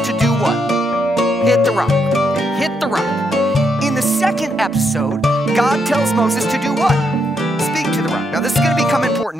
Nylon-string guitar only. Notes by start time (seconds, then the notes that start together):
Already playing: A2
0.00 A3 C#4 E4
0.21 A#2
0.45 A#3 D4 F4
0.69 A#3 D4 F4
0.94 F2
1.16 A#3 D4 F4
1.41 A#2
1.64 A#3 D4 F4
1.88 G2
2.12 B3 D4 G4
2.36 B3 D4 G4
2.60 D3
2.84 B3 D4 G4
3.09 G2
3.32 B3 D4 G4
3.56 A2
3.79 C#3 A3 E4
4.03 C#3 A3 E4
4.27 E2
4.50 A3 C#4 E4
4.74 A2
4.98 A3 C#4 E4
5.23 D3
5.45 A3 D4 F4
5.69 A3 D4 F4
5.93 A2
6.17 A3 D4 F4
6.41 D3
6.65 A3 D4 F4
6.89 G2
7.12 G3 A#3 D4
7.36 G3 A#3 D4
7.61 D3
7.84 G3 A#3 D4
8.09 G2
8.33 G3 A#3 D4
8.57 A#2
8.79 F3 A#3 D4
9.03 F3 A#3 D4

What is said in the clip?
to do what? Hit the rock. Okay, hit the rock. In the second episode, God tells Moses to do what? Speak to the rock. Now, this is going to become important